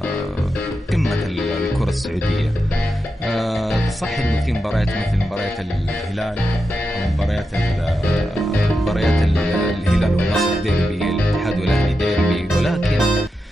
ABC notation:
X:1
M:4/4
L:1/16
Q:1/4=90
K:Fdor
V:1 name="Overdriven electric guitar"
[EAc] z2 [EAc] z2 [EAd] z [EAc]2 z3 [EAc] z2 | [Bdf] z2 [Bdf] z2 [Bdg] z [Bdf]2 z3 [Bdf] z2 | [Bdf] z2 [Bdf] z2 [Bdg] z [Bdf]2 z3 [Bdf] z2 | [Ace] z2 [Ace] z2 [Acf] z [Ace]2 z3 [Ace] z2 |
[Ace] z2 [Ace] z2 [Acf] z [Ace]2 z3 [Ace] z2 |]
V:2 name="Horn section"
z16 | z16 | z16 | z8 z3 [A,Fc] z2 [A,Fc]2 |
z8 z3 [A,Fc] z2 [A,Fc]2 |]
V:3 name="Tine electric piano"
z16 | z16 | z16 | F, [EF] [A,EF] z [EF] F, [EF] z2 [A,EF] z F, F, z [A,EF] [EF] |
F, [EF] [A,EF] z [EF] F, [EF] z2 [A,EF] z F, F, z [A,EF] [EF] |]
V:4 name="Fingered electric bass" clef=bass
z2 F,,, z2 A,,,2 z3 C,,2 z A,,, =A,,, _A,,, | G,,,2 z4 B,,, z2 D,,2 z B,,, z A,,, z | z2 G,,, z3 B,,,2 z2 D,,2 z B,,, G,,, _G,,, | F,,, z2 A,,, z2 E,,2 F,, z2 F,, F,,,2 z2 |
F,,, z2 A,,, z2 C,,2 z F,, z F,,, z A,,, =A,,, _A,,, |]